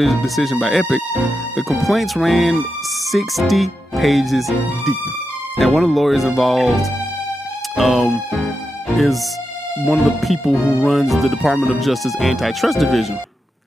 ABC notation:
X:1
M:4/4
L:1/8
Q:1/4=109
K:Bbmix
V:1 name="Violin section"
b6 g a | b d'2 c'2 z g a | b d'2 c'2 z f g- | g3 a3 g2 |
f6 e f | g b2 a2 g2 f |]
V:2 name="String section"
[EFB] z3 [CDB] z [CDB] z | [B,EG] z3 [CFA] z [CFA] z | [CFB] z3 [CFA] z [CFA] z | [B,DG] z3 [CEA] z [CEA] z |
[DFB] z3 [DFB] z [DFB] z | z8 |]
V:3 name="Nylon-string guitar"
[E,B,EF] z3 [D,B,CF] z [D,B,CF] z | [E,G,B,EG] z3 [C,F,A,CF] z [C,F,A,CF] z | [F,B,CF] z3 [A,CF] z [A,CF] z | [D,G,B,DG] z3 [E,A,CEA] z [E,A,CEA] z |
[D,B,DF] z3 [D,B,DF] z [D,B,DF] z | [E,G,B,EG] z [E,G,B,EG] z [C,F,A,CF] z [C,F,A,CF] z |]
V:4 name="Double bass" clef=bass
B,,, z3 B,,, z F,,, _D,, | E,, z3 F,, z C,, A,,, | B,,, z3 A,,, z A,,, z | G,,, z3 A,,, z E,, z |
B,,, z3 F,,, z B,,, z | E,, z B,,, z F,, z C,, z |]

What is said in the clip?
decision by Epic. The complaints ran 60 pages deep. And one of the lawyers involved um, is one of the people who runs the Department of Justice Antitrust Division,